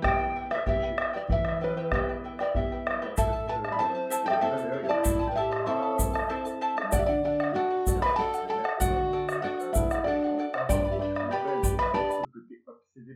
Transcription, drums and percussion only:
0.04 bombo rim, bombo low
0.21 bombo rim
0.51 bombo rim
0.67 bombo rim, bombo low
0.98 bombo rim
1.30 bombo low
1.45 bombo rim
1.61 bombo rim
1.77 bombo rim
1.92 bombo rim, bombo low
2.39 bombo rim
2.55 bombo low
2.71 bombo rim
2.87 bombo rim
3.17 bombo low, shaker
3.65 bombo rim
4.12 shaker
4.28 bombo rim
4.58 bombo rim, shaker
4.91 bombo rim
5.05 bombo low, shaker
5.53 bombo rim
5.99 bombo low, shaker
6.15 bombo rim
6.46 bombo rim, shaker
6.78 bombo rim
6.92 bombo low, shaker
7.40 bombo rim
7.87 bombo low, shaker
8.02 bombo rim
8.34 bombo rim, shaker
8.65 bombo rim
8.81 bombo low, shaker
8.97 bombo rim
9.29 bombo rim, shaker
9.60 shaker
9.75 bombo low, shaker
9.90 bombo rim, shaker
10.22 bombo rim
10.38 bombo rim
10.54 bombo rim
10.70 bombo low, shaker
11.16 bombo rim
11.63 bombo low, shaker
11.79 bombo rim
12.11 bombo rim, shaker

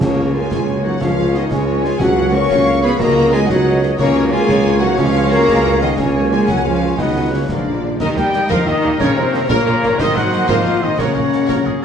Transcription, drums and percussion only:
0.01 concert bass drum, snare, crash
0.51 concert bass drum, snare
1.01 concert bass drum, snare
1.34 snare
1.51 concert bass drum, snare
1.85 snare
2.01 concert bass drum, snare, crash
2.51 concert bass drum, snare
3.00 concert bass drum, snare
3.34 snare
3.50 concert bass drum, snare
3.83 snare
3.99 concert bass drum, snare, crash
4.49 concert bass drum, snare
4.98 concert bass drum, snare
5.32 snare
5.49 concert bass drum, snare
5.82 snare
5.98 concert bass drum, snare, crash
6.48 concert bass drum, snare
6.99 concert bass drum, snare
7.49 concert bass drum, snare
8.00 concert bass drum, snare, crash
8.17 snare
8.33 snare
8.50 concert bass drum, snare
9.00 concert bass drum, snare
9.34 snare
9.50 concert bass drum, snare
9.83 snare
9.99 concert bass drum, snare, crash
10.16 snare
10.33 snare
10.49 concert bass drum, snare
10.99 concert bass drum, snare
11.32 snare
11.49 concert bass drum, snare

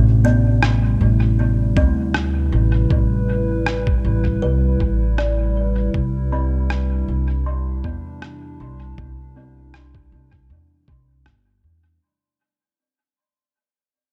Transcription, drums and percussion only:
0.63 cross-stick
1.77 kick
2.14 cross-stick
2.90 kick
3.66 cross-stick
3.87 kick
4.25 kick
4.80 kick
5.18 cross-stick
5.94 kick
6.70 cross-stick
7.84 kick
8.22 cross-stick
8.98 kick
9.74 cross-stick
9.95 kick
10.33 kick
10.88 kick
11.26 cross-stick

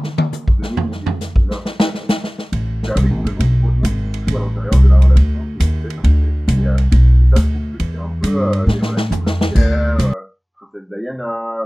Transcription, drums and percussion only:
0.03 snare
0.18 high tom
0.32 hi-hat pedal, high tom
0.48 kick
0.62 snare
0.77 floor tom
0.92 snare
1.06 floor tom
1.21 snare, hi-hat pedal
1.36 kick
1.51 snare
1.65 snare
1.80 snare
1.94 snare
2.09 snare, hi-hat pedal
2.24 snare
2.38 snare
2.53 ride
2.83 snare
2.97 hi-hat pedal, ride
3.26 ride
3.40 ride
3.85 hi-hat pedal, ride
4.14 ride
4.28 ride
4.72 hi-hat pedal, ride
5.02 ride
5.17 ride
5.60 hi-hat pedal, ride
5.90 ride
6.04 ride
6.48 hi-hat pedal, ride
6.78 ride
6.92 ride
7.36 hi-hat pedal, ride
7.80 ride
8.24 hi-hat pedal, ride
8.53 ride
8.68 snare
8.82 snare
8.97 snare
9.11 floor tom, hi-hat pedal
9.26 snare
9.41 snare
9.56 kick, crash
9.99 hi-hat pedal, ride

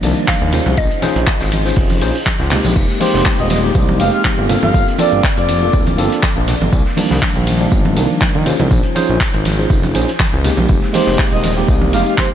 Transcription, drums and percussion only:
0.03 open hi-hat, ride, tambourine
0.16 closed hi-hat
0.28 kick, snare, clap, closed hi-hat, tambourine, high conga
0.52 open hi-hat, ride, tambourine, low conga
0.66 closed hi-hat, high conga, low conga
0.77 kick, closed hi-hat, tambourine
0.91 closed hi-hat
1.02 snare, open hi-hat, ride, tambourine, high conga, low conga
1.16 closed hi-hat
1.27 kick, snare, clap, closed hi-hat, tambourine
1.40 snare, closed hi-hat, tambourine
1.52 closed hi-hat, open hi-hat, ride, high conga
1.65 snare, tambourine
1.76 kick, closed hi-hat, open hi-hat
1.90 open hi-hat, tambourine, high conga
2.02 snare, open hi-hat, ride
2.15 closed hi-hat, open hi-hat
2.26 kick, clap, closed hi-hat, tambourine, high conga
2.40 snare, closed hi-hat
2.51 clap, open hi-hat, ride, low conga
2.64 closed hi-hat, tambourine, high conga
2.76 kick, closed hi-hat, crash, tambourine
2.90 snare
3.00 open hi-hat, ride, high conga
3.14 snare, closed hi-hat
3.25 kick, snare, clap, closed hi-hat, tambourine
3.39 closed hi-hat
3.50 snare, open hi-hat, ride, tambourine, high conga
3.75 kick, closed hi-hat, tambourine
3.88 closed hi-hat, high conga
4.00 open hi-hat, ride, tambourine
4.13 closed hi-hat
4.24 kick, snare, clap, closed hi-hat, tambourine, high conga
4.49 open hi-hat, ride, tambourine, low conga
4.63 closed hi-hat, high conga, low conga
4.74 kick, closed hi-hat, tambourine
4.88 closed hi-hat
4.99 open hi-hat, ride, tambourine, high conga
5.12 closed hi-hat
5.24 kick, snare, clap, closed hi-hat, tambourine
5.37 closed hi-hat
5.49 open hi-hat, ride, tambourine, high conga
5.73 kick, closed hi-hat, tambourine
5.87 open hi-hat, high conga
5.98 open hi-hat, ride, tambourine
6.12 closed hi-hat
6.23 kick, snare, clap, closed hi-hat, tambourine, high conga
6.48 snare, open hi-hat, ride, tambourine, low conga
6.61 closed hi-hat, high conga
6.73 kick, closed hi-hat, tambourine
6.86 snare
6.97 open hi-hat, ride, high conga
7.11 snare
7.22 kick, snare, clap, closed hi-hat, tambourine
7.36 closed hi-hat
7.47 open hi-hat, ride, tambourine, high conga
7.72 kick, closed hi-hat, tambourine
7.85 closed hi-hat, high conga
7.96 open hi-hat, ride, tambourine
8.10 closed hi-hat
8.21 kick, snare, clap, closed hi-hat, tambourine, high conga
8.46 open hi-hat, ride, tambourine, low conga
8.60 closed hi-hat, high conga, low conga
8.71 kick, closed hi-hat, tambourine
8.83 closed hi-hat
8.96 open hi-hat, ride, tambourine, high conga
9.09 closed hi-hat
9.21 kick, snare, clap, closed hi-hat, tambourine
9.34 closed hi-hat
9.45 snare, open hi-hat, ride, tambourine, high conga
9.70 kick, closed hi-hat, tambourine
9.83 open hi-hat, high conga
9.95 open hi-hat, ride, tambourine
10.08 closed hi-hat
10.19 kick, snare, clap, closed hi-hat, tambourine, high conga
10.45 snare, open hi-hat, ride, tambourine, low conga
10.57 closed hi-hat, high conga
10.69 kick, closed hi-hat, tambourine
10.83 snare
10.94 open hi-hat, ride, high conga
11.07 snare, closed hi-hat
11.19 kick, snare, clap, closed hi-hat, tambourine
11.32 closed hi-hat
11.43 snare, open hi-hat, ride, tambourine, high conga
11.68 kick, closed hi-hat, tambourine
11.82 closed hi-hat, high conga
11.93 open hi-hat, ride, tambourine
12.06 closed hi-hat
12.18 kick, snare, clap, closed hi-hat, tambourine, high conga

